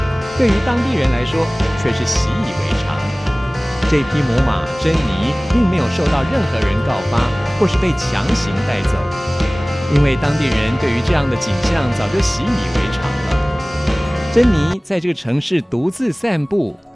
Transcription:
Already playing: F1 F3 A3 F4
0.21 C4, open hi-hat
0.36 F1
0.49 F4, kick, snare, closed hi-hat
0.77 C4, open hi-hat
1.04 A1 F4, kick, closed hi-hat
1.32 A1 A3, open hi-hat
1.60 G1 F4, kick, snare, closed hi-hat
1.88 F1 A3, open hi-hat
2.15 G1 F3 F4, kick, closed hi-hat
2.43 D4, open hi-hat
2.57 G1
2.70 F4, kick, snare, closed hi-hat
2.98 D4, open hi-hat
3.26 B1 F4, kick, closed hi-hat
3.54 B1 B3, open hi-hat
3.82 F4, kick, snare, closed hi-hat
4.10 A1 B3, open hi-hat
4.37 D2 F3 F4, kick, closed hi-hat
4.66 C4, open hi-hat
4.81 D2
4.94 F4, kick, snare, closed hi-hat
5.23 C4, open hi-hat
5.50 F2 F4, kick, closed hi-hat
5.78 F2 A3, open hi-hat
6.05 E2 F4, kick, snare, closed hi-hat
6.33 F1 A3, open hi-hat
6.62 G1 F3 F4, kick, closed hi-hat
6.89 D4, open hi-hat
7.05 G1
7.17 F4, kick, snare, closed hi-hat
7.45 D4, open hi-hat
7.73 B1 F4, kick, closed hi-hat
8.01 B1 B3, open hi-hat
8.28 A1 F4, kick, snare, closed hi-hat
8.56 G1 B3, open hi-hat
8.83 F1 F3 F4, kick, closed hi-hat
9.11 C4, open hi-hat
9.27 F1
9.40 F4, kick, snare, closed hi-hat
9.67 C4, open hi-hat
9.95 A1 F4, kick, closed hi-hat
10.23 A1 A3, open hi-hat
10.51 G1 F4, kick, snare, closed hi-hat
10.80 F1 A3, open hi-hat
11.08 G1 F3 F4, kick, closed hi-hat
11.35 D4, open hi-hat
11.50 G1
11.63 F4, kick, snare, closed hi-hat
11.92 D4, open hi-hat
12.19 F4, kick, closed hi-hat
12.47 B1 B3, open hi-hat
12.74 B1 F4, kick, snare, closed hi-hat
13.02 C2 B3, open hi-hat
13.31 D2 F3 F4, kick, closed hi-hat
13.59 C4, open hi-hat
13.74 D2
13.87 F4, kick, snare, closed hi-hat
14.15 C4, open hi-hat
14.43 F2 F4, kick, closed hi-hat
14.71 A3

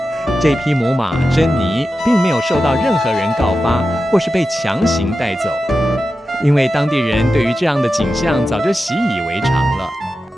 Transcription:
Already playing: E5
0.26 B1 B2 D3 F3 B3 F4 D5
0.52 F5
0.82 E5
1.11 F1 F2 D3 F3 B3 F4 F5
1.40 E2 E3 G#3 B3 G#4 E5
1.98 B5
2.53 E2 E3 A3 C4 A4 A5
3.38 E2 E3 A3 C4 A4
3.67 F2 F3 A3 D4 A4
4.81 E2 E3 G#3 B3 G#4 E5
5.12 F5
5.40 E5
5.69 B1 B2 E3 G#3 B3 G#4 D5
5.97 E5
6.28 F5
6.57 E5
6.88 D5
7.12 A1 A2 E3 A3 C4 A4
7.16 C5
7.45 E5
7.75 D5
7.99 E1 E2 E3 A3 C4 A4 C5
8.28 D2 D3 F3 A3 D4 A4 D5
8.59 E5
8.88 F5
9.42 C2 C3 E3 A#3 C4 G4 A#5
9.72 C6
10.00 A5

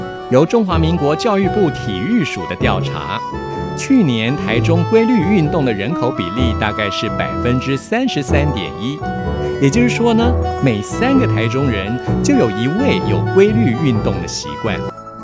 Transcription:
Already playing: F#4 F#5
0.48 G4 G5
0.70 E2 E3 G3 B3 G4 A4 A5
0.96 G4 G5
1.42 B1 B2 E3 G3 B3 F#4 G4 F#5
1.66 B1 B2 D3 F#3 B3 F#4
2.39 B4 B5
2.60 C#2 C#3 E3 A3 C#4 G4 C#5
2.64 C#6
2.86 B4 B5
3.32 C#2 C#3 E3 A3 C#4 G4 A4 A5
3.55 D2 D3 F#3 A3 D4 A4
4.26 G1 G4 G5
4.32 F#1
4.37 G1
4.43 G#1
4.49 A1 A2 E3 A3 C4 G4
4.75 A4 A5
5.19 E1 E2 E3 A3 C4 G4 G5
5.42 B1 B2 D#3 A3 B3 F#4 F#5
5.67 F#4 F#5
5.90 D#4 D#5
6.15 E4 E5
6.37 E2 D3 E3 G3 B3 E4
7.08 B1 B2 D3 G3 B3 E4
7.32 E2 D3 E3 G3 B3 E4
8.06 F#4 F#5
8.29 E2 E3 G3 B3 F#4 A4 A5
8.54 G4 G5
9.00 B1 B2 E3 G3 B3 F#4 F#5
9.24 D2 D3 A3 B3 F#4
9.71 D2 D3 A3 B3 F#4
9.95 D2 A4 A5
10.01 C#2
10.08 D2
10.14 D#2
10.19 E2 E3 G3 B3 F#4 G4 G5
10.43 F#4 F#5
10.90 B1 B2 E3 G3 B3 E4 F#4 E5
11.12 A1 A2 E3 A3 C4 A4
11.60 E1 E2 E3 A3 C4 A4
11.86 F#4 F#5
12.06 B1 B2 D#3 F#3 B3 F#4
12.32 F#4 F#5
12.77 F#1 F#2 D#3 F#3 B3 F#4 A4 A5
13.00 A1 A2 C3 F#3 A3 F#4
13.25 F#4 F#5
13.47 A1 A2 C3 F#3 A3 F#4
13.72 A1 G4 G5
13.77 G#1
13.83 A1
13.88 A#1
13.94 B1 B2 E3 G3 B3 G4
14.20 A4 A5
14.43 B4 B5
14.64 B1 B2 E3 G3 B3 G4

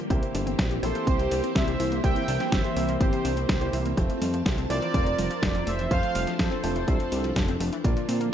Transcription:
0.10 C2 E3 A#3 C4 E4 G4 C5, kick, closed hi-hat
0.22 C3, closed hi-hat
0.34 G1 D4, open hi-hat
0.47 C4, closed hi-hat
0.59 A#1 C4, kick, snare, closed hi-hat
0.71 G4, closed hi-hat
0.83 A#1 A#3 E4 G4 A4 C5, open hi-hat
0.95 A#3, closed hi-hat
1.07 C2 C4 G4 C5, kick, closed hi-hat
1.19 C3, closed hi-hat
1.31 C2 D4, open hi-hat
1.44 C4, closed hi-hat
1.55 C2 C4 C5 E5, kick, snare, closed hi-hat
1.68 G4, closed hi-hat
1.80 C2 E4, open hi-hat
1.92 A#3, closed hi-hat
2.04 C2 A#3 C4 E4 G4 C5 E5 G5, kick, closed hi-hat
2.16 C3, closed hi-hat
2.28 C2 D4, open hi-hat
2.40 C4, snare, closed hi-hat
2.52 G1 C4 C5 E5, kick, snare, closed hi-hat
2.64 G4, closed hi-hat
2.76 C2 A#3 E4 G4 C5, open hi-hat
2.89 A#3, closed hi-hat
3.01 G1 C4 G4 C5, kick, closed hi-hat
3.13 C3, closed hi-hat
3.25 C2 D4, open hi-hat
3.37 C4, closed hi-hat
3.49 C2 C4 G4 C5, kick, snare, closed hi-hat
3.61 A#3 E4 G4 C5, closed hi-hat
3.73 C2 E4, open hi-hat
3.85 A#3, closed hi-hat
3.97 F1 F3 A3 C4 F4 C5 A5, kick, closed hi-hat
4.10 F2, closed hi-hat
4.21 F2 G3, open hi-hat
4.34 F3, closed hi-hat
4.46 C2 F3, kick, snare, closed hi-hat
4.58 C4, closed hi-hat
4.70 C2 F3 A3 C4 F4 A#4 C5 D5, open hi-hat
4.82 E3, closed hi-hat
4.94 F1 F3, kick, closed hi-hat
5.06 F2, closed hi-hat
5.18 F1 G3, open hi-hat
5.30 F3, closed hi-hat
5.42 F1 F3, kick, snare, closed hi-hat
5.55 C4, closed hi-hat
5.67 F1 A3 C5 E5, open hi-hat
5.79 E3, closed hi-hat
5.91 F1 F3 A3 C4 D4 F4 C5 F5, kick, closed hi-hat
6.03 F2, closed hi-hat
6.15 F1 G3, open hi-hat
6.27 F3, snare, closed hi-hat
6.39 F2 F3 A4 C5, kick, snare, closed hi-hat
6.51 C4, closed hi-hat
6.63 F1 A3 C4 F4 C5, open hi-hat
6.76 E3, closed hi-hat
6.88 C2 F3, kick, closed hi-hat
7.00 F2, closed hi-hat
7.12 C2 G3, open hi-hat
7.24 F3, closed hi-hat
7.36 F1 F3, kick, snare, closed hi-hat
7.48 C4, closed hi-hat
7.60 F1 A3, open hi-hat
7.73 E3, closed hi-hat
7.84 A#1 D3 A#3 D4 F4 D5, kick, closed hi-hat
7.97 A#2, closed hi-hat
8.09 A#2 C4, open hi-hat
8.20 A#3, closed hi-hat

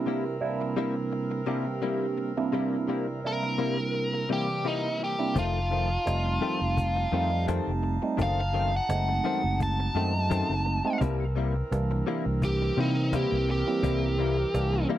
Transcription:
Already playing: C3 E3 G3 A#3 C4 D4 E4 A#4
0.06 C3 G3 A#3 E4
0.25 muted clean electric guitar stroke
0.41 C3 G3 A#3 D4 E4
0.61 muted clean electric guitar stroke
0.77 C3 G3 A#3 E4
0.96 muted clean electric guitar stroke
1.12 muted clean electric guitar stroke
1.31 muted clean electric guitar stroke
1.47 C3 G3 A#3 D4 E4 G4
1.66 muted clean electric guitar stroke
1.82 C3 G3 A#3 E4
2.17 muted clean electric guitar stroke
2.37 C3 G3 A#3 D4 E4, muted clean electric guitar stroke
2.53 C3 G3 A#3 E4
2.88 C3 G3 A#3 E4
3.07 muted clean electric guitar stroke
3.24 C3 G3 A#3 D4 E4 A#4
3.43 muted clean electric guitar stroke
3.58 C3 G3 A#3 E4
3.78 muted clean electric guitar stroke
3.94 muted clean electric guitar stroke
4.14 muted clean electric guitar stroke
4.29 C3 E3 G3 A#3 E4 G4 D5
4.49 muted clean electric guitar stroke
4.64 C3 G3 A#3 D#4 E4
5.00 muted clean electric guitar stroke
5.04 G4
5.19 C3 G3 A#3 D4 E4, muted clean electric guitar stroke
5.35 F1 F2 D#3 A3 C4 D#4 F4 A5, cajon bass
5.70 F2 D#3 A3 C4, cajon slap
5.90 muted clean electric guitar stroke
6.06 F1 G3 A3 C4 D#4, cajon slap
6.25 muted clean electric guitar stroke
6.41 F2 D#3 A3 C4, cajon slap
6.61 F1, muted clean electric guitar stroke
6.77 muted clean electric guitar stroke, cajon bass
6.96 muted clean electric guitar stroke
7.12 F2 D#3 G3 A3 C4 D#4, cajon slap
7.31 muted clean electric guitar stroke
7.47 F2 D#3 A3 C4, cajon bass, cajon slap
7.67 F1
7.83 muted clean electric guitar stroke, cajon slap
8.02 G3 A3 C4 D#4, muted clean electric guitar stroke
8.17 F#1 F#2 D#3 A3 C4 F#4, cajon bass
8.23 F5
8.41 F5
8.53 F#2 D#3 A3 C4, cajon slap
8.73 F#5, muted clean electric guitar stroke
8.89 F#1 G#3 A3 C4 D#4, cajon slap
9.08 muted clean electric guitar stroke
9.24 F#2 D#3 A3 C4, cajon slap
9.44 F#1, muted clean electric guitar stroke
9.60 A5, muted clean electric guitar stroke, cajon bass, cajon slap
9.80 muted clean electric guitar stroke
9.95 F#2 D#3 G#3 A3 C4 D#4, cajon slap
10.14 muted clean electric guitar stroke
10.30 F#2 D#3 A3 C4, cajon bass, cajon slap
10.49 F#1
10.65 muted clean electric guitar stroke, cajon slap
10.84 G#3 A3 C4 D#4, muted clean electric guitar stroke
11.01 C2 C3 E3 G3 A#3 C4 E4 A#4, cajon bass
11.36 C3 G3 A#3 E4, cajon slap
11.56 muted clean electric guitar stroke
11.71 C2 E3 G3 A#3 D4, cajon slap
11.91 muted clean electric guitar stroke, cajon slap
12.07 C3 G3 A#3 E4, cajon slap
12.26 C2, muted clean electric guitar stroke
12.42 G4, muted clean electric guitar stroke, cajon bass
12.62 muted clean electric guitar stroke
12.77 C3 E3 G3 A#3 C4 D#4 E4, cajon slap
12.97 muted clean electric guitar stroke
13.13 C3 G3 A#3 E4 G4, cajon bass, cajon slap
13.32 C2
13.48 G4, muted clean electric guitar stroke, cajon slap
13.67 E3 G3 A#3 C4, muted clean electric guitar stroke
13.83 C2 C3 G3 A#3 E4, cajon bass
14.18 C3 G3 A#3 E4, cajon slap
14.38 muted clean electric guitar stroke
14.54 C2 E3 G3 A#3 D4, cajon slap
14.73 muted clean electric guitar stroke, cajon slap
14.89 C3 G3 A#3 E4, cajon slap

